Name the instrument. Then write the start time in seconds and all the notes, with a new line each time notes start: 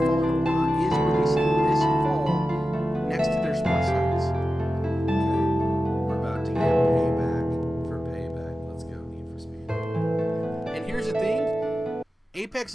harp
Already playing: C2 E3 D4 E4 D5 E5 G5 C6
0.02 C4
0.23 D4
0.46 C4 A5
0.68 D4
0.91 D2 B5
1.14 F4
1.36 E4 A5
1.58 F4
1.80 A3 B5
2.04 D4
2.26 F3 B5
2.49 F4
2.73 A3
2.95 B3
3.19 A3 E5
3.42 D4
3.64 F1 F2 F5
3.87 G4
4.11 F4
4.34 G4
4.59 A3
4.84 E4
5.07 G3 A5
5.33 G4
5.60 A3
5.85 B3
6.09 A3
6.35 E4
6.55 E1 E2 A3 B3
6.59 D4 E5
9.68 A2 C5
9.94 E3
10.18 A3
10.43 B3
10.66 D4 D5
10.90 A4
11.14 D4 E5
11.38 A4
11.62 D4
11.86 B3